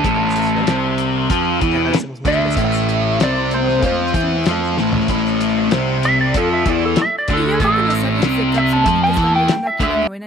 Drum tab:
HH |x-x-x-x-x-x-x-x-|x-x-x-x-x-x-x---|x-x-x-x-x-x-x-x-|x-x-x-x-x-x-x-x-|
SD |----o-------o---|----o--o----o-o-|----o-------o---|----o-------o---|
FT |----------------|---------------o|----------------|----------------|
BD |o-------o-o---o-|o-------o-o-----|o-------o-o---o-|o-------o-o---o-|